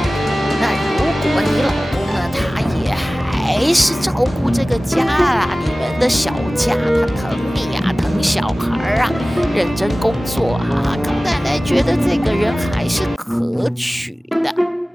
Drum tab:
CC |----------------|x---------------|----------------|----------------|
RD |x-x-x-x-x-x-x-x-|----------------|----------------|----------------|
SD |----oo------o---|----o-----------|----o-----------|----o-----------|
T2 |----------------|------oo--------|------oo--------|------oo--------|
FT |----------------|o-o-ooo-oo-o--o-|o-o-ooo-oo-o--o-|o-o-ooo-oo-o--o-|
BD |o-------o-----o-|o---o---o---o---|o---o---o---o---|o---o---o---o---|

CC |----------------|----------------|----------------|
RD |----------------|----------------|----------------|
SD |----o-------o---|----o-----------|----o-----------|
T2 |------oo----o-o-|------oo--------|------oo--------|
FT |o---ooo-oo-o--o-|o-o-ooo-oo-o--o-|o-o-ooo-oo-o--o-|
BD |o---o---o---o---|o---o---o---o---|o---o---o---o---|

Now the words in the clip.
那如果你老公呢，他也还是照顾这个家啊，你们的小家，他疼你啊，疼小孩啊，认真工作啊，康奶奶觉得这个人还是可取的，